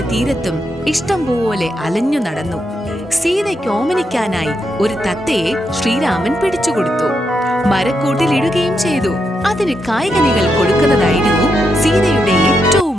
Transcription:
Already playing: B1 B2 A3 B3 D#4 F#4 A4 B4 D#5
0.06 F#3
0.15 D#3 E3
0.20 B3
0.25 E4
0.29 E2 E3 E4 G#4
0.33 E1 E5
0.90 G#4
1.09 B4
1.26 E3 C#5
1.31 B3
1.36 E4
1.40 E3 B3 G#4
1.44 B5
1.80 A3 G#4 E5 A5
1.97 F#3 G#3 G#5
2.33 G#2 F#3 G#4 E5 F#5
2.39 B3
2.43 E4
2.48 G#4 G#5
2.52 G#3
2.87 D#3 G#4 D#5 E5
3.05 E3 E5
3.39 F#2 G#4 E5
3.45 C#4
3.49 F#4
3.54 F#3 A4 C#6
3.58 C#4
3.92 B3 A4 F#5 B5
4.11 G#3 A3 A5
4.45 A2 A3 A4 F#5 A5
4.50 C#4
4.54 F#4
4.59 C#4 A4 C#6
4.63 A3
4.97 G#3 A4 F#5 G#5
5.15 A3 A5
5.50 F#2 A4 F#5
5.55 C#4
5.59 F#4
5.64 A#4 C#6
5.68 F#3 C#4 A#4 E5
6.03 B3 B5
6.21 A#3 A#5
6.57 B2 A#3 A#5
6.62 B3
6.66 F#4
6.71 B3 A4
6.75 D#4 A4 F#5 D#6
7.09 C#4 C#6
7.27 B3 B5
7.63 C#3 B3 B5
7.69 G#3
7.74 E4
7.78 C#3 C#4 G#4 C#6
7.84 G#4 E5
8.18 A2 B3 B5
8.25 F#3
8.29 F#4
8.34 A3 C#5 A5
8.38 F#4 C#5
8.76 B2 G#3 G#5
8.83 F#3
8.87 F#4
8.92 F#3 B3 D#5
8.96 D#5 F#5
9.93 E2
9.97 G#3
10.02 E4
10.06 E2 B3 E4 B4 B5, tam-tam
10.10 E1 G#4 E5 B5
10.46 A4 C#5 A5
10.63 F#1 F#2 B3 E4 G#4 B4 G#5
11.00 G#2 F#4 A4 F#5
11.04 B3
11.09 E4
11.13 G#2 B3 G#4 B4
11.18 G#1 E4 G#4 G#5
11.51 D#4 F#4 D#5
11.70 B3 E4 G#4 E5
11.89 B4
12.09 F#2 G#4
12.13 C#4
12.18 F#4
12.25 F#1 F#2 A3 C#4 F#4 A4 C#5 F#5 C#6
12.62 B4 D#5 B5

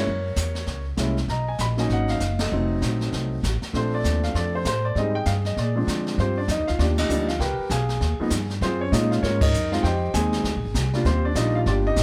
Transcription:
Already playing: A#4 C#5
0.05 F#2, brush sweep
0.36 E2, kick, snare, hi-hat pedal
0.55 snare
0.66 C#2, brush sweep, kick, snare
0.97 C2 G#3 A#3 C#4 E4, kick, snare, hi-hat pedal
1.17 snare
1.28 B1 D#5 A#5, brush sweep, kick, snare
1.48 G#5
1.58 A#1 B5, kick, snare, hi-hat pedal
1.77 F#3 A#3 C#4 D#4 G#5, snare
1.89 G#1 D#5 F#5, brush sweep, kick, snare
2.08 F5, snare
2.20 F#1, kick, snare, hi-hat pedal
2.39 A4 D#5, snare, ride
2.51 F1 F#3 A3 C4 D#4, brush sweep
2.82 A#1, kick, snare, hi-hat pedal
3.01 snare
3.12 C2, brush sweep, kick, snare
3.43 A1, kick, snare, hi-hat pedal
3.62 muted upright bass stroke, snare
3.73 A#1 F3 A3 C4 D4 A4 C5, brush sweep, kick, snare
3.94 D5
4.04 D#2, kick, snare, hi-hat pedal
4.23 F5, snare
4.34 F2 A4 D5, brush sweep, kick, snare
4.55 C5
4.65 A2 C5, kick, snare, hi-hat pedal
4.85 D5
4.95 G#2 G3 G#3 C4 D#4 D#5, brush sweep, kick, snare
5.00 G#4
5.15 G5
5.26 G2 F5, kick, snare, hi-hat pedal
5.45 D#5, snare
5.57 A#2 D5, brush sweep, kick, snare
5.61 G#4
5.76 F3 G#3 C4 D4
5.87 D3, kick, snare, hi-hat pedal
6.06 snare
6.18 G2 C4 F4 G4 C5, brush sweep, kick, snare
6.38 D4 D5
6.48 F2 D#4 D#5, kick, snare, hi-hat pedal
6.59 D#2
6.67 D2 F4 F5, snare
6.79 D#2 D4 F4 G4 D5, brush sweep, kick, snare
6.98 D#4 G4 D#5, snare, ride
7.09 D2 F3 G3 A#3 D4, hi-hat pedal
7.28 F4 F5, snare
7.39 C#2 G4 A#4 B4 G5, brush sweep, kick, snare
7.59 muted upright bass stroke
7.70 B1 G#4 F5 G#5, kick, snare, hi-hat pedal
7.89 snare
8.00 D#2, brush sweep, kick, snare
8.20 F3 A#3 B3 D#4, muted upright bass stroke
8.30 G2, kick, snare, hi-hat pedal
8.50 snare
8.61 F#2 C4 F4 G#4 C5, brush sweep, kick, snare
8.81 C#4 C#5
8.92 A#2 G#3 A#3 C#4 D#4 F4 D#5, kick, snare, hi-hat pedal
9.11 F4 F5, snare
9.23 G#2 C#4 F4 A#4 C#5, brush sweep, kick, snare
9.41 D#4 A#4 D#5, kick, crash
9.54 F#2, hi-hat pedal
9.71 G#3 C4 D#4 F4 F5, snare
9.83 F2 G4 C5 D#5 G5, brush sweep, kick, snare
10.14 D#2 G#3 C4 D#4 G#4 D#5 G#5, kick, snare, hi-hat pedal
10.32 snare
10.44 D2, brush sweep, kick, snare
10.55 A#1
10.65 G#1
10.74 C2, kick, snare, hi-hat pedal
10.93 G3 A#3 D4 F4, snare
11.05 D#2 C4 F4 G4 C5, brush sweep, kick, snare
11.25 D4 D5
11.35 A#1 G3 A#3 D4 D#4 F4 D#5, kick, snare, hi-hat pedal
11.55 F4 F5
11.66 G1 D4 F4 G4 D5, brush sweep, kick, snare
11.87 D#4 G4 D#5
11.96 G#1, kick, snare, hi-hat pedal

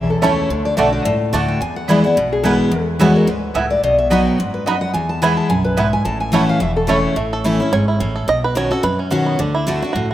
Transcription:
Already playing: B1 E2
0.10 A4
0.22 C#2 E3 A3 C#4 E4 C#5 A5
0.50 D2 D3
0.65 D5
0.77 B1 D3 A3 D4 F#4 D5 E5 A5
0.93 D5
1.04 C#2 A2 E5
1.33 D2 D3 A3 D4 F#4 D5 A5
1.48 G5
1.61 E2 G#5
1.76 F#5
1.88 E3 G#3 B3 E4 B4 D5 G#5
2.04 B3 E4 F#5
2.16 B1 B2
2.33 G#4
2.43 E3 G#3 B3 E4 B4 G#5
2.72 E2
2.99 E3 G#3 B3 E4 F#4 C#5 E5 G#5
3.16 A#4
3.27 D2 G#2 B4
3.54 C#2 A2 B3 E4 F#4 E5 G#5
3.70 D5
3.83 B1 B2 D#5
3.98 E5
4.10 F#3 B3 D#4 F#4 D#5 F#5 B5
4.25 G5
4.38 F#1 G#2 F#5
4.54 B4
4.66 F#2 B3 D#4 F#4 D#5 B5
4.81 F#5
4.94 E2 G#5
5.09 A5
5.22 E3 G#3 B3 E4 B4 G#5 B5
5.37 A5
5.49 B1 F#2 G#5
5.64 B4
5.77 G#2 B3 E4 B4 E5 G#5
5.93 G#5
6.05 A1 A2 A5
6.20 G#5
6.32 E3 A3 C#4 E4 C#5 F#5 A5
6.49 F5
6.60 E1 E2 E5
6.76 A4
6.87 E3 A3 C#4 E4 C#5 A5
7.16 A1 A2 A3
7.33 A4
7.44 E3 A3 C#4 E4
7.60 C#4 E4
7.72 G#1 G#2 C#5
7.88 E4
8.00 A1 A2 C#4
8.16 A4
8.28 B1 B2 D#5
8.44 B4
8.55 B2 D#3 C#4 F#4 C#5
8.71 C#4 F#4 A4
8.83 F#2 B4
8.99 C#4
9.11 B2 D#3 C#4 F#4
9.26 B3
9.39 D2 D3 D4
9.55 E4
9.67 D3 A3 D4 F#4
9.82 D4 F#4
9.93 C#2 A2 F#4

